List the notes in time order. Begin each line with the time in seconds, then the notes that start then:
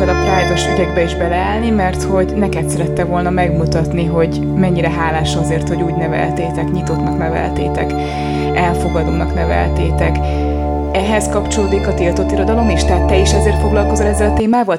Already playing: D2 D3 D4 F4 A4 D5 F5
0.80 D2 D3 F4 F5
11.03 A5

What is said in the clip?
el a Pride-os ügyekbe is beleállni, mert hogy neked szerette volna megmutatni, hogy mennyire hálás azért, hogy úgy neveltétek, nyitottnak neveltétek, elfogadónak neveltétek. Ehhez kapcsolódik a tiltott irodalom is? Tehát te is ezért foglalkozol ezzel a témával?